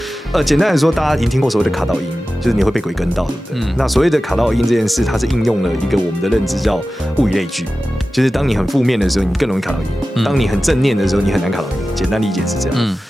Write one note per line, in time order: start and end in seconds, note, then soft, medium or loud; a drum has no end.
0.00 0.24 G#4 medium
0.08 closed hi-hat medium
0.24 0.39 F1 medium
0.24 0.57 F4 medium
0.42 0.56 F1 medium
0.42 closed hi-hat medium
0.58 0.93 F4 medium
0.58 snare loud
0.58 closed hi-hat medium
0.77 closed hi-hat soft
0.92 1.07 F1 medium
0.92 1.27 A#4 medium
0.92 kick medium
0.92 closed hi-hat medium
1.09 1.24 F1 medium
1.09 closed hi-hat soft
1.26 1.61 G#4 loud
1.26 kick loud
1.26 closed hi-hat loud
1.43 closed hi-hat medium
1.60 1.74 F2 loud
1.60 1.93 A#4 loud
1.60 closed hi-hat medium
1.77 1.91 C2 medium
1.77 closed hi-hat medium
1.93 2.57 C5 medium
1.93 snare loud
1.93 closed hi-hat medium
2.11 closed hi-hat medium
2.27 2.42 F1 medium
2.27 closed hi-hat medium
2.44 2.59 F1 medium
2.44 closed hi-hat soft
2.61 kick loud
2.61 closed hi-hat medium
2.78 closed hi-hat medium
2.95 3.09 F1 medium
3.11 3.26 F1 medium
3.11 closed hi-hat medium
3.29 snare loud
3.29 closed hi-hat medium
3.45 closed hi-hat medium
3.61 3.77 C2 medium
3.61 closed hi-hat medium
3.78 3.93 C2 medium
3.78 closed hi-hat medium
3.96 4.31 G4 medium
3.96 kick loud
3.96 closed hi-hat loud
4.13 closed hi-hat soft
4.29 4.44 C2 loud
4.29 4.99 A#4 medium
4.29 closed hi-hat medium
4.46 4.61 C2 medium
4.46 closed hi-hat soft
4.63 snare loud
4.63 closed hi-hat medium
4.81 closed hi-hat medium
4.97 5.11 C2 medium
4.97 5.28 G#4 medium
4.97 closed hi-hat medium
5.14 5.28 A#1 medium
5.14 closed hi-hat medium
5.30 5.65 C5 loud
5.30 kick loud
5.30 closed hi-hat loud
5.46 closed hi-hat medium
5.64 5.79 C2 medium
5.64 5.97 G4 medium
5.80 5.96 C2 medium
5.80 closed hi-hat medium
5.97 6.33 G4 medium
5.97 snare loud
5.97 closed hi-hat loud
6.15 closed hi-hat soft
6.32 6.46 C2 medium
6.32 6.65 C5 medium
6.32 kick medium
6.32 closed hi-hat medium
6.49 6.63 C2 medium
6.49 closed hi-hat medium
6.65 6.99 A#4 loud
6.65 kick loud
6.65 closed hi-hat medium
6.82 closed hi-hat soft
6.99 7.14 D#2 medium
6.99 7.08 C5 loud
6.99 closed hi-hat medium
7.16 7.30 A#1 medium
7.16 closed hi-hat medium
7.32 7.96 C#5 medium
7.32 snare loud
7.32 closed hi-hat medium
7.50 closed hi-hat medium
7.66 7.81 D#1 medium
7.66 closed hi-hat medium
7.83 7.98 D#1 medium
7.83 closed hi-hat medium
8.01 kick loud
8.01 closed hi-hat medium
8.17 closed hi-hat soft
8.34 8.48 D#1 medium
8.51 8.65 D#1 medium
8.51 closed hi-hat medium
8.68 snare loud
8.68 closed hi-hat medium
8.85 closed hi-hat medium
9.01 9.16 C2 medium
9.01 closed hi-hat medium
9.18 9.33 C2 medium
9.18 closed hi-hat soft
9.35 9.61 F3 loud
9.35 12.84 G#3 medium
9.35 12.84 F4 medium
9.35 12.84 G#4 medium
9.35 kick loud
9.35 closed hi-hat medium
9.52 closed hi-hat soft
9.68 9.83 F1 medium
9.68 10.01 C4 medium
9.68 10.36 C5 loud
9.68 closed hi-hat medium
9.85 10.00 F1 medium
9.85 closed hi-hat soft
10.02 10.28 F3 medium
10.02 snare loud
10.02 closed hi-hat medium
10.19 closed hi-hat medium
10.36 10.51 F1 medium
10.36 10.62 F4 medium
10.36 10.68 C#5 loud
10.36 closed hi-hat medium
10.53 10.68 D#1 medium
10.53 closed hi-hat medium
10.70 10.95 G#3 loud
10.70 11.33 C5 loud
10.70 kick loud
10.70 closed hi-hat medium
10.87 closed hi-hat medium
11.04 11.18 F1 medium
11.04 11.19 G#4 loud
11.20 11.35 F1 medium
11.20 closed hi-hat medium
11.37 11.53 F3 loud
11.37 12.07 A#4 medium
11.37 snare loud
11.37 closed hi-hat medium
11.55 closed hi-hat medium
11.71 11.85 F1 medium
11.71 11.86 C4 medium
11.71 kick medium
11.71 closed hi-hat medium
11.88 12.03 F1 medium
11.88 closed hi-hat soft
12.04 12.30 F3 medium
12.04 12.14 G#4 medium
12.04 kick loud
12.04 closed hi-hat medium
12.22 closed hi-hat soft
12.38 12.53 F2 medium
12.38 12.64 F4 medium
12.38 12.84 C5 medium
12.38 closed hi-hat medium
12.55 12.70 C2 medium
12.55 closed hi-hat medium
12.72 12.84 F3 loud
12.72 snare loud
12.72 closed hi-hat medium